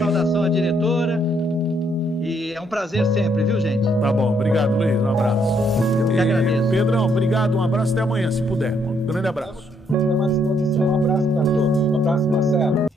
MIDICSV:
0, 0, Header, 1, 2, 480
1, 0, Start_track
1, 0, Tempo, 869565
1, 1273, Time_signature, 4, 2, 24, 8
1, 7109, End_track
2, 0, Start_track
2, 0, Title_t, "Tine electric piano"
2, 0, Program_c, 0, 4
2, 0, Control_c, 0, 64, 127
2, 0, Note_on_c, 0, 52, 83
2, 0, Note_on_c, 0, 59, 80
2, 0, Note_on_c, 0, 68, 79
2, 0, Note_on_c, 0, 75, 91
2, 333, Note_off_c, 0, 52, 0
2, 337, Note_off_c, 0, 59, 0
2, 342, Note_off_c, 0, 68, 0
2, 347, Note_off_c, 0, 75, 0
2, 1279, Control_c, 0, 64, 0
2, 1374, Control_c, 0, 64, 127
2, 1625, Note_on_c, 0, 45, 82
2, 1634, Note_on_c, 0, 56, 78
2, 1645, Note_on_c, 0, 71, 76
2, 1653, Note_on_c, 0, 73, 95
2, 1941, Note_off_c, 0, 45, 0
2, 1945, Note_off_c, 0, 56, 0
2, 1951, Note_off_c, 0, 71, 0
2, 1955, Note_off_c, 0, 73, 0
2, 2107, Note_on_c, 0, 45, 73
2, 2115, Note_on_c, 0, 56, 67
2, 2124, Note_on_c, 0, 71, 68
2, 2134, Note_on_c, 0, 75, 81
2, 2343, Note_off_c, 0, 45, 0
2, 2348, Note_off_c, 0, 56, 0
2, 2352, Note_off_c, 0, 71, 0
2, 2357, Note_off_c, 0, 75, 0
2, 2464, Note_on_c, 0, 45, 79
2, 2473, Note_on_c, 0, 56, 73
2, 2481, Note_on_c, 0, 71, 78
2, 2491, Note_on_c, 0, 73, 92
2, 2717, Note_off_c, 0, 71, 0
2, 2722, Note_off_c, 0, 73, 0
2, 2780, Note_off_c, 0, 45, 0
2, 2785, Note_off_c, 0, 56, 0
2, 2839, Note_on_c, 0, 80, 62
2, 2843, Note_on_c, 0, 75, 57
2, 2950, Note_off_c, 0, 80, 0
2, 2952, Note_off_c, 0, 75, 0
2, 2960, Note_on_c, 0, 76, 69
2, 2964, Note_on_c, 0, 71, 58
2, 3071, Note_off_c, 0, 76, 0
2, 3073, Note_off_c, 0, 71, 0
2, 3079, Note_on_c, 0, 73, 64
2, 3081, Note_on_c, 0, 68, 53
2, 3182, Note_on_c, 0, 47, 105
2, 3190, Note_on_c, 0, 57, 95
2, 3201, Control_c, 0, 64, 0
2, 3201, Note_on_c, 0, 64, 99
2, 3203, Note_off_c, 0, 73, 0
2, 3210, Note_on_c, 0, 73, 114
2, 3305, Note_off_c, 0, 68, 0
2, 3305, Control_c, 0, 64, 127
2, 3421, Note_off_c, 0, 47, 0
2, 3425, Note_off_c, 0, 57, 0
2, 3431, Note_off_c, 0, 64, 0
2, 3435, Note_off_c, 0, 73, 0
2, 3539, Note_on_c, 0, 47, 88
2, 3550, Note_on_c, 0, 57, 77
2, 3559, Note_on_c, 0, 64, 74
2, 3568, Note_on_c, 0, 73, 98
2, 4170, Note_off_c, 0, 47, 0
2, 4175, Note_off_c, 0, 57, 0
2, 4179, Note_off_c, 0, 64, 0
2, 4184, Note_off_c, 0, 73, 0
2, 5120, Control_c, 0, 64, 0
2, 5232, Control_c, 0, 64, 127
2, 5461, Note_on_c, 0, 50, 85
2, 5470, Note_on_c, 0, 57, 79
2, 5480, Note_on_c, 0, 66, 75
2, 5488, Note_on_c, 0, 73, 98
2, 5779, Note_off_c, 0, 50, 0
2, 5783, Note_off_c, 0, 57, 0
2, 5788, Note_off_c, 0, 66, 0
2, 5792, Note_off_c, 0, 73, 0
2, 5943, Note_on_c, 0, 50, 72
2, 5951, Note_on_c, 0, 57, 66
2, 5961, Note_on_c, 0, 66, 68
2, 5968, Note_on_c, 0, 73, 79
2, 6181, Note_off_c, 0, 50, 0
2, 6186, Note_off_c, 0, 57, 0
2, 6191, Note_off_c, 0, 66, 0
2, 6194, Note_off_c, 0, 73, 0
2, 6304, Note_on_c, 0, 50, 84
2, 6313, Note_on_c, 0, 57, 73
2, 6322, Note_on_c, 0, 66, 78
2, 6332, Note_on_c, 0, 73, 91
2, 6620, Note_off_c, 0, 50, 0
2, 6625, Note_off_c, 0, 57, 0
2, 6629, Note_off_c, 0, 66, 0
2, 6634, Note_off_c, 0, 73, 0
2, 6781, Note_on_c, 0, 50, 69
2, 6790, Note_on_c, 0, 57, 65
2, 6800, Note_on_c, 0, 66, 67
2, 6809, Note_on_c, 0, 73, 78
2, 6943, Note_off_c, 0, 50, 0
2, 6947, Note_off_c, 0, 57, 0
2, 6952, Note_off_c, 0, 66, 0
2, 6957, Note_off_c, 0, 73, 0
2, 7021, Note_on_c, 0, 52, 101
2, 7030, Note_on_c, 0, 59, 95
2, 7039, Control_c, 0, 64, 0
2, 7040, Note_on_c, 0, 68, 96
2, 7048, Note_on_c, 0, 75, 116
2, 7109, Note_off_c, 0, 52, 0
2, 7109, Note_off_c, 0, 59, 0
2, 7109, Note_off_c, 0, 68, 0
2, 7109, Note_off_c, 0, 75, 0
2, 7109, End_track
0, 0, End_of_file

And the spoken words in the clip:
Saudação à diretora. E é um prazer sempre, viu, gente? Tá bom, obrigado, Luiz. Um abraço. Eu que e, agradeço. Pedrão, obrigado, um abraço até amanhã, se puder. Um grande abraço. Estamos à disposição. Um abraço para todos. Um abraço, Marcelo.